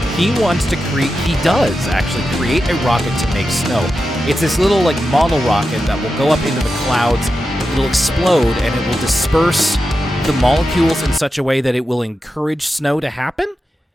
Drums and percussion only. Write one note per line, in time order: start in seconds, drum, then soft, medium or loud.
0.02 kick loud
0.02 crash medium
0.19 crash medium
0.35 snare loud
0.35 crash medium
0.52 crash medium
0.60 kick medium
0.68 kick loud
0.68 crash medium
0.85 crash medium
1.01 snare medium
1.01 crash medium
1.18 crash medium
1.26 kick loud
1.34 kick loud
1.34 crash medium
1.51 crash medium
1.67 snare loud
1.67 crash medium
1.83 crash medium
1.92 kick medium
2.00 kick medium
2.00 crash medium
2.16 crash medium
2.32 snare loud
2.32 crash medium
2.49 crash medium
2.57 kick medium
2.66 kick medium
2.66 crash medium
2.82 crash medium
2.99 snare loud
2.99 crash medium
3.15 crash medium
3.23 kick medium
3.32 kick medium
3.32 crash medium
3.48 crash medium
3.65 snare loud
3.65 crash medium
3.81 crash medium
3.89 kick loud
3.98 kick medium
3.98 crash medium
4.14 crash medium
4.31 snare loud
4.31 crash medium
4.47 crash medium
4.55 kick medium
4.63 kick medium
4.63 crash medium
4.80 crash medium
4.97 snare loud
4.97 crash medium
5.13 crash medium
5.21 kick loud
5.29 kick medium
5.29 crash medium
5.46 crash medium
5.62 snare loud
5.62 crash medium
5.78 crash medium
5.87 kick medium
6.29 snare medium
6.45 snare loud
6.61 kick loud
6.61 crash loud
6.61 crash medium
6.94 snare loud
6.94 crash medium
7.11 kick loud
7.27 kick loud
7.27 crash medium
7.60 snare loud
7.60 crash medium
7.77 kick medium
7.93 kick loud
7.93 crash medium
8.26 snare loud
8.26 crash medium
8.43 kick loud
8.59 kick loud
8.59 crash medium
8.92 snare loud
8.92 crash medium
9.09 kick medium
9.25 kick loud
9.25 crash medium
9.58 snare loud
9.58 crash medium
9.75 kick loud
9.91 kick loud
9.91 crash medium
10.24 snare loud
10.24 crash medium
10.40 kick loud
10.56 kick loud
10.56 crash medium
10.89 snare loud
10.89 crash medium
11.06 kick loud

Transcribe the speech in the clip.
He wants to create, he does actually create a rocket to make snow. It's this little like model rocket that will go up into the clouds. It'll explode and it will disperse the molecules in such a way that it will encourage snow to happen.